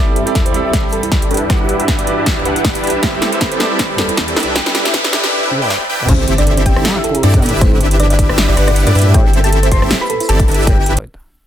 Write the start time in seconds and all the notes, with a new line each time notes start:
Already playing: G2 E3 G3 C4 E4 G4 A4 D5 E5, riser
0.16 G4, closed hi-hat
0.26 G3 G4 A4 D5 E5, closed hi-hat
0.35 A4, kick, snare, closed hi-hat
0.46 C5, closed hi-hat
0.52 G3 G4 A4 D5, closed hi-hat
0.56 E5
0.65 C4 E4 G4 A4 E5
0.73 kick, snare, closed hi-hat
0.84 G4
0.93 A4, closed hi-hat
1.03 E4, closed hi-hat
1.12 C4 E4 G4 A4 D5, kick, snare, closed hi-hat
1.22 G4, closed hi-hat
1.31 D4 E4 G4 A4 B4 E5, closed hi-hat
1.34 closed hi-hat
1.37 closed hi-hat
1.49 E3 G3 D4 E4 F#4 B4 F#5, kick, cross-stick, snare, closed hi-hat
1.60 D4 E4 G4 B4 E5
1.69 G4, closed hi-hat
1.79 G3 D4 F#4 B4 E5, closed hi-hat
1.88 B4, kick, snare, closed hi-hat
1.99 D5, closed hi-hat
2.05 G3 D4 F#4 B4 D5, closed hi-hat
2.18 D4 E4 G4 B4 E5
2.26 kick, snare, closed hi-hat
2.37 D4 E4 G4 B4 E5
2.45 D4 E4 G4 B4 F#5, closed hi-hat
2.56 E4, closed hi-hat
2.64 kick, snare, closed hi-hat
2.75 D4 E4 G4 B4 D5, closed hi-hat
2.83 D4 E4 G4 B4 E5, closed hi-hat
2.87 closed hi-hat
2.90 closed hi-hat
3.02 G3 C4 E4 G4 A4 B4 C5 E5, kick, snare, closed hi-hat
3.22 G4, snare, closed hi-hat
3.32 G3 G4 B4 C5 E5, closed hi-hat
3.41 A4, kick, snare, closed hi-hat
3.52 C5, closed hi-hat
3.58 G3 G4 B4 C5 D5, snare, closed hi-hat
3.71 C4 E4 G4 A4 E5
3.79 kick, snare, closed hi-hat
3.90 G4
3.98 A4, snare, closed hi-hat
4.09 E4, closed hi-hat
4.17 C4 E4 G4 A4 D5, kick, snare, closed hi-hat
4.28 G4, closed hi-hat
4.36 D4 E4 G4 A4 B4 E5, snare, closed hi-hat
4.40 closed hi-hat
4.43 closed hi-hat
4.55 G3 E4 G4 A4 B4 G5, kick, snare, closed hi-hat
4.66 D4 E4 G4 B4 E5, snare
4.75 G4, snare, closed hi-hat
4.84 G3 G4 A4 B4 E5, snare, closed hi-hat
4.94 B4, kick, snare, closed hi-hat
5.04 D5, snare, closed hi-hat
5.12 G3 G4 A4 B4 D5, snare, closed hi-hat
5.24 D4 E4 G4 B4 E5, snare
5.32 swell
5.43 D4 E4 G4 B4 E5
5.62 D4 E4 G4 B4 G5
5.70 snare
5.81 high tom
5.89 D4 E4 G4 B4 G5
6.00 mid tom
6.08 G1 C4 E4 G4 A4 C5 E5, kick, closed hi-hat, crash, impact
6.28 G4, closed hi-hat
6.38 D4 D5, closed hi-hat
6.47 A4, closed hi-hat
6.57 C5, closed hi-hat
6.66 G4 G5, kick, closed hi-hat
6.76 G1 C4 E4 G4 A4 E5, cross-stick
6.85 snare, closed hi-hat
6.96 E4 G4 E5
7.04 A4, closed hi-hat
7.15 E4, closed hi-hat
7.23 G2 C4 D4 E4 G4 A4 D5, closed hi-hat
7.34 G4, kick, closed hi-hat
7.42 G1 D4 E4 G4 A4 B4 E5, closed hi-hat, open hi-hat
7.49 closed hi-hat
7.61 C4 E4 C5, kick, closed hi-hat
7.72 G1 D4 E4 G4 B4 E5
7.80 G4, closed hi-hat
7.91 closed hi-hat
8.00 D4 B4 D5, closed hi-hat
8.10 D5, closed hi-hat
8.19 kick, closed hi-hat
8.29 G1 D4 E4 G4 B4 E5, cross-stick
8.38 snare, closed hi-hat
8.48 G1 D4 E4 G4 B4 D5 E5
8.57 G1 D4 E4 G4 B4 F#5, cross-stick, closed hi-hat
8.68 D4 E4 D5, cross-stick, closed hi-hat
8.76 closed hi-hat
8.87 G2 D4 E4 G4 B4 D5, closed hi-hat
8.95 G2 D4 E4 G4 B4 E5, closed hi-hat, open hi-hat
9.02 closed hi-hat
9.14 G1 C4 E4 G4 A4 E5 G5, kick, closed hi-hat
9.33 G4, closed hi-hat
9.44 A4 A5, closed hi-hat
9.52 A4, closed hi-hat
9.63 C5, closed hi-hat
9.72 C5 C6, kick, closed hi-hat
9.82 G1 C4 E4 G4 A4 E5, cross-stick
9.91 snare, closed hi-hat
10.01 G4 B4 B5
10.10 A4, closed hi-hat
10.20 E4, closed hi-hat
10.29 G1 C4 E4 G4 A4 D5 A5, closed hi-hat
10.40 G4, kick, closed hi-hat
10.48 G1 D4 E4 G4 A4 B4 E5, closed hi-hat, open hi-hat
10.54 closed hi-hat
10.67 E4 G4 G5, kick, closed hi-hat
10.78 G1 D4 E4 G4 B4 E5
10.86 G4, closed hi-hat